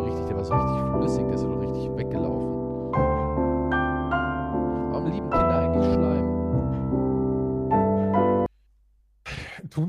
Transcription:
Already playing: E2 B3 E4 G4 B4 C#5 E5 F#5 G5 B5 C#6 E6
0.51 C2 D5 A5 D6
0.93 B3 D4 E4 G4
2.14 B3 D4 E4 G4
2.93 D2 C5 G5 C6
3.36 A3 C4 D4 F4
3.72 G5 D6 G6
4.11 F5 C6 F6
4.52 A3 C4 D4 F4
5.32 E2 E5 B5 E6
5.74 G3 B3 D4 G4
6.53 C2
6.91 G3 C4 D4 G4
7.71 G2 A4 E5 A5
8.13 G3 B3 D4 F4 B4 F5 B5

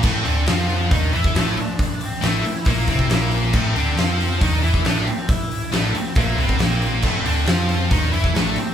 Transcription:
0.03 A1 A2 A3 C4 C5, kick, crash
0.24 D2 D3 D4, open hi-hat
0.47 F2 F3 F4, snare, open hi-hat
0.66 B4, open hi-hat
0.91 D#2 D#3 D4 D#4 D5, kick, open hi-hat
1.13 E2 E3 E4 E5, open hi-hat
1.24 kick
1.35 A1 A2 A3, snare, open hi-hat
1.57 D4 D5, open hi-hat
1.79 kick, open hi-hat
2.01 C4 C5, open hi-hat
2.14 snare
2.21 A1 A2 A3, snare, open hi-hat
2.26 E4 E5
2.45 muted distorted electric guitar stroke, muted picked electric bass stroke, open hi-hat
2.65 A#1 A#2 A#3 E4, kick, open hi-hat
2.70 E5
2.87 C2 C3 C4, kick, open hi-hat
2.99 kick
3.09 A#1 A#2 A#3, snare, open hi-hat
3.32 open hi-hat
3.53 A1 A2 A3 C4 C5, kick, crash
3.76 D2 D3 D4, open hi-hat
3.88 snare
3.96 F2 F3 F4, snare, open hi-hat
4.21 open hi-hat
4.41 D#2 D#3 D4 D#4 D5, kick, open hi-hat
4.62 E2 E3 E4 E5, open hi-hat
4.74 kick
4.84 A1 A2 A3 D4 D5, snare, open hi-hat
5.06 C4 C5, open hi-hat
5.29 E4 E5, kick, open hi-hat
5.51 open hi-hat
5.72 A1 A2 A3 D4 D5, snare, open hi-hat
5.94 C4 C5, muted picked electric bass stroke, muted distorted electric guitar stroke, open hi-hat
6.15 A#1 A#2 A3 A#3 A4, kick, open hi-hat
6.38 C2 C3 B3 C4 B4, open hi-hat
6.49 kick
6.59 A#1 A#2 A#3 C4, snare, open hi-hat
6.63 C5
6.82 open hi-hat
7.02 A1 A2 A3, kick, crash
7.07 C4 C5
7.25 D2 D3 D4, open hi-hat
7.46 F2 F3 F4, snare, open hi-hat
7.69 open hi-hat
7.90 D#2 D#3 D4 D#4 D5, kick, open hi-hat
8.12 E2 E3 E4 E5, open hi-hat
8.24 kick
8.34 A1 A2 A3 D4, snare, open hi-hat
8.38 D5
8.56 C4 C5, open hi-hat

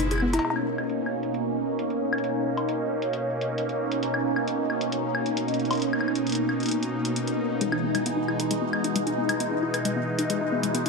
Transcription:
Already playing: F#1 B2 G#3 E4
0.11 G#4, closed hi-hat, high woodblock
0.13 high woodblock
0.16 high woodblock
0.18 high woodblock
0.20 B3, high woodblock
0.33 E4, closed hi-hat, cowbell
0.39 cowbell
0.45 B2 A#3 C#4 D#4, closed hi-hat, cowbell
0.50 cowbell
0.56 high woodblock
0.78 closed hi-hat, high woodblock
0.89 closed hi-hat
1.06 high woodblock
1.23 closed hi-hat
1.34 closed hi-hat
1.79 closed hi-hat
1.90 closed hi-hat
2.13 high woodblock
2.18 closed hi-hat
2.24 closed hi-hat
2.57 closed hi-hat, high woodblock
2.69 closed hi-hat
3.02 closed hi-hat
3.13 closed hi-hat
3.41 closed hi-hat
3.58 closed hi-hat
3.69 closed hi-hat
3.92 closed hi-hat
4.03 closed hi-hat
4.14 high woodblock
4.36 high woodblock
4.48 closed hi-hat
4.70 high woodblock
4.81 closed hi-hat
4.92 closed hi-hat
5.15 high woodblock
5.26 closed hi-hat
5.37 closed hi-hat
5.48 closed hi-hat
5.54 closed hi-hat
5.60 closed hi-hat
5.65 closed hi-hat
5.71 closed hi-hat, high woodblock
5.73 closed hi-hat
5.75 closed hi-hat
5.77 closed hi-hat
5.80 closed hi-hat
5.82 closed hi-hat
5.93 high woodblock
6.01 high woodblock
6.08 high woodblock
6.15 closed hi-hat
6.27 closed hi-hat
6.29 closed hi-hat
6.32 closed hi-hat
6.35 closed hi-hat
6.49 high woodblock
6.60 closed hi-hat
6.63 closed hi-hat
6.66 closed hi-hat
6.69 closed hi-hat
6.71 closed hi-hat
6.83 closed hi-hat
7.05 closed hi-hat
7.16 closed hi-hat
7.27 closed hi-hat
7.61 E3 G#3, closed hi-hat
7.72 D#4, high woodblock
7.84 B3
7.95 G#3, closed hi-hat, high woodblock
8.06 B3, closed hi-hat
8.17 D#4
8.28 E4, high woodblock
8.39 B4, closed hi-hat
8.51 G#3, closed hi-hat
8.62 B3
8.73 high woodblock
8.84 D#4, closed hi-hat
8.95 G#3, closed hi-hat
9.07 D#4, closed hi-hat
9.18 B3
9.29 G#3, closed hi-hat, high woodblock
9.40 B3, closed hi-hat
9.51 D#4
9.63 E4
9.74 B4, closed hi-hat, high woodblock
9.85 G#3, closed hi-hat
9.96 B3
10.19 D#4, closed hi-hat
10.30 G#3, closed hi-hat
10.41 D#4
10.52 B3
10.63 G#3, closed hi-hat
10.75 B3, closed hi-hat

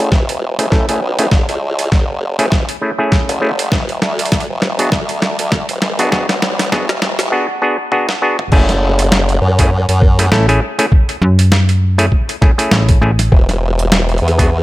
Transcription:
0.00 A3 C#4 E4 G#4
0.12 E1, kick, snare
0.29 closed hi-hat
0.59 E1 A3 C#4 E4 G#4, closed hi-hat
0.72 A3 C#4 E4 A4, kick, snare
0.89 F#1 A3 C#4 E4 G#4, closed hi-hat
1.02 B1
1.19 A3 C#4 E4 G#4, closed hi-hat
1.31 F#1, kick, snare
1.49 C#2, closed hi-hat
1.79 closed hi-hat
1.92 F#1, kick, snare
2.39 E1 A3 C#4 E4 G#4, closed hi-hat
2.52 kick, snare
2.69 closed hi-hat
2.81 A3 C#4 E4 G#4
2.98 A3 C#4 E4 G#4
3.12 kick, snare
3.29 F#1, closed hi-hat
3.41 A3 C#4 E4 G#4
3.59 closed hi-hat
3.72 E1, kick, snare
3.89 closed hi-hat
4.02 D2, snare
4.19 closed hi-hat
4.25 closed hi-hat
4.32 kick, snare, closed hi-hat
4.40 closed hi-hat
4.49 E1
4.62 snare
4.79 B3 D4 F#4 G#4, closed hi-hat
4.92 D2, kick, snare
5.09 closed hi-hat
5.22 snare
5.39 D2, closed hi-hat
5.52 kick, snare
5.69 E1, closed hi-hat
5.82 G#1, snare
5.99 B3 D4 F#4 G#4, closed hi-hat
6.12 E1 B3 D4 F#4 G#4, kick, snare
6.29 B1, snare, closed hi-hat
6.42 snare
6.59 snare, closed hi-hat
6.72 E1 B3 D4 F#4 G#4, kick, snare
6.89 snare
7.02 snare
7.19 E1, snare, closed hi-hat
7.32 B3 D4 F#4 G#4
7.62 B3 D4 F#4 G#4
7.92 B3 D4 F#4 G#4, high tom
8.09 snare
8.22 B3 D4 F#4 G#4
8.39 mid tom
8.52 F#1 A3 C#4 E4 G#4, kick, crash
8.69 snare, closed hi-hat
8.99 closed hi-hat
9.12 snare
9.29 closed hi-hat
9.42 F#2
9.59 A3 C#4 E4 G#4, kick, closed hi-hat
9.89 F#2, closed hi-hat
10.02 kick
10.19 A3 C#4 E4 G#4, closed hi-hat
10.32 A1 A3 C#4 E4 A4, snare
10.49 A3 C#4 E4 G#4, closed hi-hat
10.79 A3 C#4 E4 G#4, closed hi-hat
10.92 kick
11.09 closed hi-hat
11.22 F#2
11.39 closed hi-hat
11.52 snare
11.69 closed hi-hat
11.98 A3 C#4 E4 G#4, closed hi-hat
12.12 kick
12.29 closed hi-hat
12.41 A3 C#4 E4 G#4, kick, snare
12.58 A3 C#4 E4 G#4, closed hi-hat
12.71 A1, snare
12.89 kick, closed hi-hat
13.01 A1 A3 C#4 E4 G#4
13.19 snare, closed hi-hat
13.32 E1, kick
13.49 snare, closed hi-hat
13.79 closed hi-hat
13.92 snare
14.09 closed hi-hat
14.18 E2, closed hi-hat
14.28 closed hi-hat
14.38 B3 D4 F#4 G#4, kick, closed hi-hat

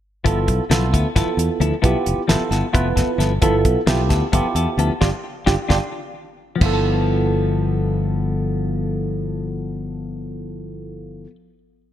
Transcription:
0.24 G1 F3 B3 E4 F4 A4, kick, closed hi-hat
0.48 B1, kick, closed hi-hat
0.70 B1 F3 B3 E4 F4 A4, snare, closed hi-hat
0.93 D2 B3 E4 A4, kick, closed hi-hat
1.16 G1 F3 B3 E4 F4 A4, kick, snare, closed hi-hat
1.26 muted fretless electric bass stroke
1.37 E2, closed hi-hat
1.60 D2 F3 B3 E4 A4, closed hi-hat
1.73 muted fretless electric bass stroke
1.82 B1 F3 B3 E4 F4 G4 A4, kick, closed hi-hat
2.06 F1, closed hi-hat
2.18 muted fretless electric bass stroke
2.28 G1 F3 B3 E4 F4 A4, snare, closed hi-hat
2.41 muted fretless electric bass stroke
2.51 G1 B3 E4 A4, snare, closed hi-hat
2.73 F1 F3 B3 E4 F4 A4 B4, kick, closed hi-hat
2.96 F1 B3 E4 A4, kick, snare, closed hi-hat
3.18 G1 F3 B3 E4 A4, snare, closed hi-hat
3.41 G1 F3 B3 E4 F4 A4, kick, closed hi-hat
3.65 B1, kick, closed hi-hat
3.86 B1 F3 B3 E4 F4 G4 A4, snare, closed hi-hat
4.09 D2 B3 E4 A4, kick, snare, closed hi-hat
4.32 G1 F3 B3 E4 F4 G4 A4, kick, closed hi-hat
4.45 muted fretless electric bass stroke
4.55 E2 B3 E4 A4, closed hi-hat
4.78 D2 F3 B3 E4 A4, closed hi-hat
4.90 muted fretless electric bass stroke
5.01 G1 D4 F4 G4, kick, snare
5.46 G1 D4 F4 G4, kick, snare
5.68 G1 D4 F4 G4, kick, snare
6.56 F3 B3
6.61 G1 B3 E4 F4, kick, crash
6.66 A4
6.73 A4

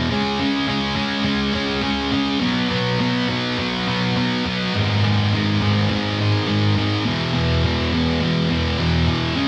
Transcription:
0.10 C#3 G#3 C#4
0.40 C#3 G#3 C#4
0.68 C#3 G#3 C#4
0.96 C#3 G#3 C#4
1.24 C#3 G#3 C#4
1.53 C#3 G#3 C#4
1.82 C#3 G#3 C#4
2.12 C#3 G#3 C#4
2.40 B2 F#3 B3
2.69 B2 F#3 B3
3.00 B2 F#3 B3
3.28 B2 F#3 B3
3.58 B2 F#3 B3
3.87 B2 F#3 B3
4.16 B2 F#3 B3
4.45 B2 F#3 B3
4.75 G#2 D#3 G#3
5.04 G#2 D#3 G#3
5.33 G#2 D#3 G#3
5.61 G#2 D#3 G#3
5.90 G#2 D#3 G#3
6.20 G#2 D#3 G#3
6.47 G#2 D#3 G#3
6.76 G#2 D#3 G#3
7.05 E2 B2 E3
7.35 E2 B2 E3
7.64 E2 B2 E3
7.93 E2 B2 E3
8.21 E2 B2 E3
8.49 E2 B2 E3
8.79 E2 B2 E3
9.07 E2 B2 E3
9.36 C#3 G#3 C#4

